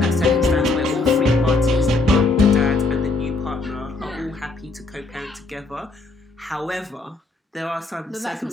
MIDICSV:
0, 0, Header, 1, 4, 480
1, 0, Start_track
1, 0, Key_signature, -4, "major"
1, 0, Tempo, 412088
1, 502, Time_signature, 4, 2, 24, 8
1, 9904, End_track
2, 0, Start_track
2, 0, Title_t, "Nylon-string guitar"
2, 0, Program_c, 0, 24
2, 0, Note_on_c, 0, 53, 52
2, 0, Note_on_c, 0, 56, 55
2, 0, Note_on_c, 0, 61, 53
2, 0, Note_on_c, 0, 65, 58
2, 228, Note_off_c, 0, 56, 0
2, 232, Note_off_c, 0, 61, 0
2, 235, Note_off_c, 0, 65, 0
2, 276, Note_on_c, 0, 61, 57
2, 285, Note_on_c, 0, 67, 53
2, 287, Note_on_c, 0, 72, 56
2, 482, Note_off_c, 0, 53, 0
2, 522, Note_on_c, 0, 51, 46
2, 1192, Note_off_c, 0, 61, 0
2, 1194, Note_off_c, 0, 67, 0
2, 1197, Note_off_c, 0, 72, 0
2, 1231, Note_on_c, 0, 61, 53
2, 1239, Note_on_c, 0, 67, 55
2, 1240, Note_on_c, 0, 72, 51
2, 1449, Note_off_c, 0, 51, 0
2, 1463, Note_on_c, 0, 46, 51
2, 1670, Note_off_c, 0, 61, 0
2, 1671, Note_off_c, 0, 67, 0
2, 1673, Note_off_c, 0, 72, 0
2, 1700, Note_on_c, 0, 61, 49
2, 1707, Note_on_c, 0, 67, 44
2, 1717, Note_on_c, 0, 72, 54
2, 2383, Note_off_c, 0, 61, 0
2, 2387, Note_off_c, 0, 67, 0
2, 2392, Note_off_c, 0, 72, 0
2, 2399, Note_off_c, 0, 46, 0
2, 2404, Note_on_c, 0, 56, 48
2, 2437, Note_on_c, 0, 60, 50
2, 2455, Note_on_c, 0, 65, 56
2, 2476, Note_on_c, 0, 70, 54
2, 2761, Note_off_c, 0, 56, 0
2, 2766, Note_on_c, 0, 56, 49
2, 2794, Note_off_c, 0, 60, 0
2, 2799, Note_on_c, 0, 60, 52
2, 2801, Note_off_c, 0, 70, 0
2, 2818, Note_off_c, 0, 65, 0
2, 2823, Note_on_c, 0, 65, 55
2, 2842, Note_on_c, 0, 70, 54
2, 8000, Note_off_c, 0, 56, 0
2, 8017, Note_off_c, 0, 60, 0
2, 8029, Note_off_c, 0, 65, 0
2, 8039, Note_off_c, 0, 70, 0
2, 9904, End_track
3, 0, Start_track
3, 0, Title_t, "Upright bass"
3, 0, Program_c, 1, 32
3, 0, Note_on_c, 1, 41, 89
3, 221, Note_off_c, 1, 41, 0
3, 268, Note_on_c, 1, 37, 66
3, 377, Note_off_c, 1, 37, 0
3, 505, Note_on_c, 1, 39, 87
3, 727, Note_off_c, 1, 39, 0
3, 752, Note_on_c, 1, 39, 70
3, 971, Note_off_c, 1, 39, 0
3, 1466, Note_on_c, 1, 34, 82
3, 2138, Note_off_c, 1, 34, 0
3, 2187, Note_on_c, 1, 34, 65
3, 2297, Note_off_c, 1, 34, 0
3, 2423, Note_on_c, 1, 32, 77
3, 2557, Note_off_c, 1, 32, 0
3, 2782, Note_on_c, 1, 32, 67
3, 7962, Note_off_c, 1, 32, 0
3, 9904, End_track
4, 0, Start_track
4, 0, Title_t, "Drums"
4, 21, Note_on_c, 9, 38, 20
4, 137, Note_off_c, 9, 38, 0
4, 262, Note_on_c, 9, 36, 21
4, 267, Note_on_c, 9, 37, 48
4, 267, Note_on_c, 9, 38, 20
4, 379, Note_off_c, 9, 36, 0
4, 384, Note_off_c, 9, 37, 0
4, 384, Note_off_c, 9, 38, 0
4, 501, Note_on_c, 9, 38, 22
4, 502, Note_on_c, 9, 36, 55
4, 617, Note_off_c, 9, 38, 0
4, 618, Note_off_c, 9, 36, 0
4, 743, Note_on_c, 9, 38, 20
4, 860, Note_off_c, 9, 38, 0
4, 983, Note_on_c, 9, 37, 50
4, 983, Note_on_c, 9, 38, 20
4, 1099, Note_off_c, 9, 37, 0
4, 1099, Note_off_c, 9, 38, 0
4, 1224, Note_on_c, 9, 36, 20
4, 1232, Note_on_c, 9, 38, 22
4, 1341, Note_off_c, 9, 36, 0
4, 1348, Note_off_c, 9, 38, 0
4, 1461, Note_on_c, 9, 37, 48
4, 1461, Note_on_c, 9, 38, 18
4, 1462, Note_on_c, 9, 36, 45
4, 1577, Note_off_c, 9, 37, 0
4, 1577, Note_off_c, 9, 38, 0
4, 1579, Note_off_c, 9, 36, 0
4, 1711, Note_on_c, 9, 38, 18
4, 1827, Note_off_c, 9, 38, 0
4, 1944, Note_on_c, 9, 38, 19
4, 2060, Note_off_c, 9, 38, 0
4, 2182, Note_on_c, 9, 36, 21
4, 2185, Note_on_c, 9, 38, 21
4, 2299, Note_off_c, 9, 36, 0
4, 2301, Note_off_c, 9, 38, 0
4, 2420, Note_on_c, 9, 38, 51
4, 2421, Note_on_c, 9, 36, 66
4, 2536, Note_off_c, 9, 38, 0
4, 2537, Note_off_c, 9, 36, 0
4, 2781, Note_on_c, 9, 36, 44
4, 2785, Note_on_c, 9, 49, 41
4, 2897, Note_off_c, 9, 36, 0
4, 2902, Note_off_c, 9, 49, 0
4, 9904, End_track
0, 0, End_of_file